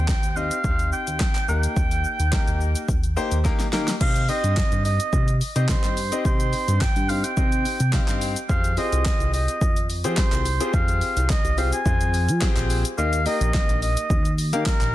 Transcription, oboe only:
0.00 0.30 G5 loud
0.30 0.38 G5 medium
0.36 0.92 F5 loud
0.92 1.45 G5 loud
1.49 3.13 G5 loud
4.01 4.30 F5 loud
4.29 4.84 D#5 loud
4.85 5.37 D#5 loud
5.69 6.21 C5 medium
6.25 6.83 C5 loud
6.81 7.11 G5 loud
7.09 7.26 F5 loud
7.24 8.08 G5 loud
8.50 8.79 F5 loud
8.78 9.33 D#5 loud
9.34 9.86 D#5 loud
10.18 10.70 C5 medium
10.74 11.31 F5 loud
11.30 11.59 D#5 medium
11.58 11.72 F5 loud
11.73 12.53 G#5 loud
12.98 13.28 F5 loud
13.26 13.82 D#5 loud
13.82 14.34 D#5 loud
14.66 14.95 A#4 medium

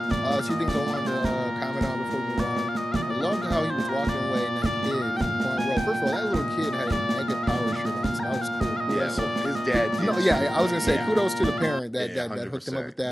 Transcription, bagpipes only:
0.00 11.80 A#2 medium
0.00 11.80 A#3 medium
0.00 0.11 F5 loud
0.11 0.40 D5 loud
0.40 0.50 F5 medium
0.50 0.68 D#5 medium
0.68 0.94 D5 medium
0.94 1.07 D5 medium
0.94 0.97 F5 medium
1.07 1.25 C5 medium
1.25 2.40 A#4 medium
2.40 2.68 D5 loud
2.68 2.77 F5 medium
2.77 2.92 D#5 loud
2.92 3.02 D5 loud
2.92 2.96 F5 loud
3.02 3.10 D#5 medium
3.10 3.21 D5 medium
3.21 3.33 D5 medium
3.21 3.24 F5 medium
3.33 3.42 D#5 medium
3.42 3.46 F5 medium
3.46 3.52 D#5 medium
3.52 3.70 D5 medium
3.70 3.89 C5 medium
3.89 4.09 A#4 loud
4.09 4.62 D5 medium
4.62 4.91 D5 loud
4.62 4.66 F5 loud
4.91 5.02 D#5 medium
4.91 4.94 F5 medium
5.02 5.17 F5 loud
5.17 5.21 G5 loud
5.21 5.58 F5 loud
5.58 5.77 G#5 loud
5.77 6.13 G5 loud
6.13 6.27 F5 loud
6.13 6.16 A#5 loud
6.27 6.34 F5 medium
6.34 6.73 D#5 loud
6.73 6.88 D5 medium
6.88 6.92 F5 loud
6.92 7.19 D5 loud
7.19 7.28 F5 medium
7.28 7.43 D#5 loud
7.43 7.48 F5 medium
7.48 7.73 D5 medium
7.73 7.85 D5 medium
7.73 7.76 F5 medium
7.85 8.03 D#5 medium
8.03 8.20 F5 loud
8.20 8.42 G5 loud
8.20 8.23 A#5 loud
8.41 8.61 F5 medium
8.61 8.77 D#5 loud
8.77 9.00 D#5 loud
8.77 8.80 F5 loud
9.00 9.19 F5 loud
9.19 9.45 D5 loud
9.45 9.55 F5 medium
9.55 9.75 D#5 medium
9.75 9.99 D5 medium
9.99 10.11 D5 medium
9.99 10.02 F5 medium
10.11 10.31 C5 medium
10.31 11.44 A#4 medium
11.44 11.58 D5 loud
11.58 11.62 F5 medium
11.62 11.80 C5 medium

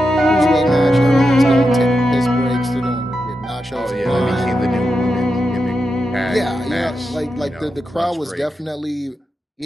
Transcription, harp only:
0.00 0.66 B1 soft
0.00 0.70 F#2 soft
0.00 0.41 B4 soft
0.00 0.70 D#5 soft
0.00 0.16 F#5 soft
0.00 1.97 B5 soft
0.00 0.71 D#6 soft
0.00 0.71 F#6 soft
0.17 0.71 F#5 soft
0.42 1.17 B4 soft
0.67 4.04 B1 soft
0.92 4.11 B2 soft
1.18 3.74 B4 soft
1.45 4.11 E5 soft
1.71 3.42 G5 soft
1.98 3.12 B5 soft
2.26 2.81 E6 soft
2.54 4.11 G6 soft
2.83 4.11 E6 soft
3.13 7.03 B5 soft
3.43 4.10 G5 soft
3.75 7.58 B4 soft
4.05 7.95 B1 soft
4.10 8.00 F#2 soft
4.16 7.85 F#3 soft
4.21 7.45 B3 soft
4.26 7.51 D#4 soft
4.31 7.56 F#4 soft

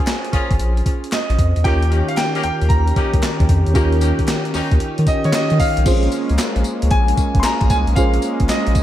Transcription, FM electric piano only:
0.00 1.61 C#4 medium
0.00 1.61 F4 medium
0.00 1.61 G#4 medium
0.00 1.62 C5 medium
1.64 3.71 C#4 medium
1.64 3.72 F4 medium
1.64 3.72 G4 medium
1.64 3.72 A#4 medium
3.74 5.81 C#4 medium
3.74 5.82 F4 medium
3.74 5.82 G4 medium
3.74 5.83 A#4 medium
5.85 5.94 C4 medium
5.85 7.92 F4 medium
5.85 7.93 G#4 medium
5.85 7.93 C5 medium
5.91 7.95 C#4 medium
7.96 8.82 C#4 medium
7.96 8.82 F4 medium
7.96 8.82 G#4 medium
7.96 8.82 C5 medium

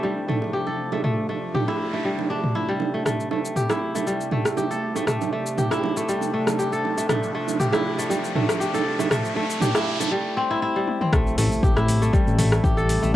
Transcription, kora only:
0.00 2.04 G3 medium
0.00 0.28 A3 medium
0.00 1.23 E4 medium
0.00 0.53 G4 medium
0.28 0.92 A3 medium
0.53 1.54 G4 medium
0.67 1.98 A4 medium
0.92 1.03 A3 medium
1.04 1.29 A3 medium
1.29 1.93 A3 medium
1.54 2.96 G4 medium
1.68 2.55 E4 medium
1.93 2.93 A3 medium
2.05 2.67 G3 medium
2.30 3.98 D4 medium
2.55 3.69 E4 medium
2.69 3.11 G3 medium
2.94 3.05 A3 medium
3.05 3.31 A3 medium
3.31 3.94 A3 medium
3.56 4.57 G4 medium
3.70 5.26 E4 loud
3.95 4.32 A3 medium
4.07 6.07 G3 medium
4.32 4.95 A3 medium
4.57 5.58 G4 medium
4.71 6.02 A4 medium
4.96 5.07 A3 medium
5.07 5.32 A3 medium
5.33 5.96 A3 medium
5.58 6.59 G4 medium
5.72 7.28 E4 loud
5.97 6.33 A3 medium
6.09 7.14 G3 medium
6.33 6.97 A3 medium
6.59 7.59 G4 medium
6.72 8.04 A4 medium
6.98 7.09 A3 medium
7.09 7.34 A3 medium
7.35 7.98 A3 medium
7.60 8.60 G4 medium
7.73 9.30 E4 loud
7.98 8.35 A3 medium
8.10 10.10 G3 medium
8.35 8.99 A3 medium
8.60 9.61 G4 medium
8.74 10.06 A4 medium
9.00 9.11 A3 medium
9.11 9.36 A3 medium
9.36 10.00 A3 medium
9.61 11.03 G4 medium
9.75 10.50 E4 loud
10.00 11.13 A3 medium
10.12 10.75 G3 medium
10.37 11.01 C4 loud
10.51 10.62 E4 loud
10.62 11.76 E4 loud
10.76 11.18 G3 medium
11.01 12.81 C4 medium
11.13 11.38 A3 medium
11.38 12.01 A3 medium
11.63 12.63 G4 medium
11.76 13.15 E4 loud
12.02 12.38 A3 medium
12.13 13.15 G3 medium
12.38 13.02 A3 medium
12.64 13.15 G4 medium
12.77 13.15 A4 medium
13.02 13.14 A3 medium

